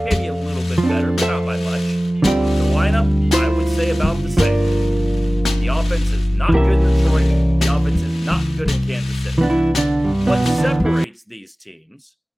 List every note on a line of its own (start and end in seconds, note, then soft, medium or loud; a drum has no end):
0.00 0.83 A4 medium
0.00 0.86 D5 medium
0.00 0.89 F5 medium
0.10 2.20 F2 medium
0.10 brush sweep soft
0.10 snare soft
0.78 2.22 F3 soft
0.83 1.21 C4 soft
0.83 1.21 D4 soft
0.89 1.21 A4 soft
1.18 2.22 A4 medium
1.18 brush sweep soft
1.18 snare soft
1.18 hi-hat pedal soft
1.22 2.22 C5 medium
1.22 2.30 E5 medium
2.22 3.99 D2 medium
2.22 4.37 D3 medium
2.22 4.37 G3 soft
2.22 3.33 C4 medium
2.22 brush sweep soft
2.22 snare soft
2.27 3.31 F4 medium
2.27 4.35 G4 medium
2.27 3.28 D5 medium
3.31 4.35 E4 medium
3.31 4.35 F4 medium
3.31 4.43 C5 medium
3.31 brush sweep soft
3.31 snare soft
3.31 hi-hat pedal medium
4.03 4.36 F#1 medium
4.37 6.48 G1 medium
4.37 6.48 F3 soft
4.37 6.53 A#3 soft
4.37 6.49 F4 medium
4.37 6.49 A#4 medium
4.37 brush sweep soft
4.37 snare soft
4.42 6.54 D4 soft
4.42 6.56 D5 medium
5.45 brush sweep soft
5.45 snare soft
5.45 hi-hat pedal soft
6.49 7.91 C2 medium
6.49 8.65 E3 soft
6.53 8.68 A#3 soft
6.53 8.64 G4 medium
6.53 8.64 A#4 soft
6.53 8.30 E5 medium
6.53 brush sweep soft
6.60 8.71 C#4 soft
7.61 brush sweep soft
7.61 snare soft
7.61 hi-hat pedal soft
7.95 8.28 E2 medium
8.31 8.64 C#2 medium
8.65 10.76 C2 medium
8.65 brush sweep soft
8.65 snare soft
9.38 9.50 E3 soft
9.38 10.26 B3 soft
9.43 9.76 D4 soft
9.50 9.71 E3 soft
9.50 9.70 E4 medium
9.75 10.11 D3 soft
9.75 10.10 D4 medium
9.75 brush sweep soft
9.75 snare soft
9.75 hi-hat pedal soft
10.04 10.42 G2 soft
10.04 10.42 G3 soft
10.27 10.54 B2 medium
10.27 10.46 B3 medium
10.45 10.84 E3 soft
10.45 11.04 B3 soft
10.45 10.57 D4 soft
10.45 snare soft
10.58 10.78 D3 medium
10.58 10.78 D4 medium
10.80 11.04 E2 medium
10.80 brush sweep soft
10.85 11.04 E3 medium
10.85 11.04 E4 medium